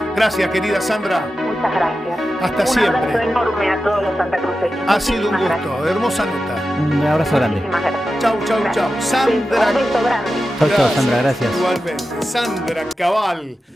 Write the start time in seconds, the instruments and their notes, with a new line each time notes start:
Already playing: string section D#2 D#3 G#3 F#4
0.33 supersaw synth D#4 F#4 C#5
0.68 string section D#3 B3, supersaw synth D#4 F#4 B4
1.03 supersaw synth D#4 F#4 C#5
1.37 supersaw synth D#4 F#4 B4
1.72 supersaw synth D#4 F#4 G#4
2.18 supersaw synth D#4 F#4 C#5
2.52 supersaw synth D#4 F#4 B4, string section G#4
2.87 supersaw synth D#4 F#4 C#5
3.22 supersaw synth D#4 F#4 B4
3.57 supersaw synth D#4 F#4 G#4
4.03 supersaw synth D#4 F#4 C#5
4.37 string section F#2 C#3 A#3 F#4, supersaw synth C#4 F#4 A#4
4.72 supersaw synth C#4 F#4 C#5
5.07 supersaw synth C#4 F#4 A#4
5.41 supersaw synth C#4 F#4 G#4
5.87 supersaw synth C#4 F#4 C#5
6.22 supersaw synth C#4 F#4 A#4
6.57 supersaw synth C#4 F#4 C#5
6.91 supersaw synth C#4 F#4 A#4
7.26 supersaw synth C#4 F#4 G#4
7.72 supersaw synth C#4 F#4 C#5
8.06 string section C#2 F4, supersaw synth G#3 A#3 C#4 F4 A#4
8.41 supersaw synth G#3 A#3 C#4 F4 C#5
8.76 supersaw synth G#3 A#3 C#4 F4 A#4
9.10 supersaw synth G#3 A#3 C#4 F4 G#4
9.56 supersaw synth G#3 A#3 C#4 F4 C#5
9.91 supersaw synth G#3 A#3 C#4 F4 A#4, string section G#3, noise sweep
10.26 supersaw synth G#3 A#3 C#4 F4 C#5
10.60 supersaw synth G#3 A#3 C#4 F4 A#4
10.95 supersaw synth G#3 A#3 C#4 F4 G#4
11.41 supersaw synth G#3 A#3 C#4 F4 C#5
11.76 string section D#2 D#3 A#3 F#4, supersaw synth F#4, kick, closed hi-hat, riser
11.87 closed hi-hat
11.99 open hi-hat
12.10 supersaw synth A#3 D#4 G#4, closed hi-hat
12.22 kick, closed hi-hat
12.33 closed hi-hat
12.45 supersaw synth A#3 D#4 F#4, open hi-hat
12.57 closed hi-hat
12.68 kick, closed hi-hat
12.80 supersaw synth A#3 D#4 F4, closed hi-hat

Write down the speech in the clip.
Gracias, querida Sandra. Muchas gracias. Hasta un siempre. abrazo enorme a todos los santacruceños. Ha sido un Muchísimas gusto, hermosa nota. Un abrazo gracias. grande. Muchísimas gracias. Chau, chau, Gracias. chau. Un Sandra. beso, un beso grande. Chau, chau, Sandra, gracias. Igualmente. Sandra Cabal